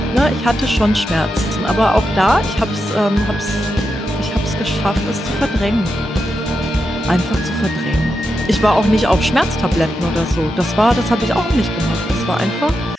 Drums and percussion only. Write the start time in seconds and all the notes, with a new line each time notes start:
0.17 kick, snare, closed hi-hat
0.48 closed hi-hat
0.61 closed hi-hat
0.76 kick, closed hi-hat
1.07 closed hi-hat
1.36 kick, snare, closed hi-hat
1.68 closed hi-hat
1.98 kick, closed hi-hat
2.29 closed hi-hat
2.43 closed hi-hat
2.58 kick, snare, closed hi-hat
2.88 closed hi-hat
3.17 kick, closed hi-hat
3.48 closed hi-hat
3.63 closed hi-hat
3.77 kick, snare, closed hi-hat
4.07 closed hi-hat
4.23 closed hi-hat
4.37 kick, closed hi-hat
4.67 closed hi-hat
4.96 kick, snare, closed hi-hat
5.27 closed hi-hat
5.41 closed hi-hat
5.56 kick, closed hi-hat
5.86 closed hi-hat
6.16 kick, snare, closed hi-hat
6.46 closed hi-hat
6.61 snare
6.74 kick, closed hi-hat
7.03 closed hi-hat
7.19 closed hi-hat
7.34 kick, snare, closed hi-hat
7.64 closed hi-hat
7.93 kick, closed hi-hat
8.23 closed hi-hat
8.38 closed hi-hat
8.52 kick, snare, closed hi-hat
8.82 closed hi-hat
8.98 closed hi-hat
9.12 kick, closed hi-hat
9.42 closed hi-hat
9.71 kick, snare, closed hi-hat
10.01 closed hi-hat
10.16 closed hi-hat
10.30 kick, closed hi-hat
10.60 closed hi-hat
10.91 kick, snare, closed hi-hat
11.20 closed hi-hat
11.36 snare
11.50 kick, closed hi-hat
11.80 closed hi-hat
11.95 closed hi-hat
12.09 kick, snare, closed hi-hat
12.39 closed hi-hat
12.69 kick, closed hi-hat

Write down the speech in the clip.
Na, ich hatte schon Schmerzen, aber auch da, ich habe es ähm, hab's ich habe es geschafft, es zu verdrängen. Einfach zu verdrängen. Ich war auch nicht auf Schmerztabletten oder so. Das war, das habe ich auch nicht gemacht. Das war einfach.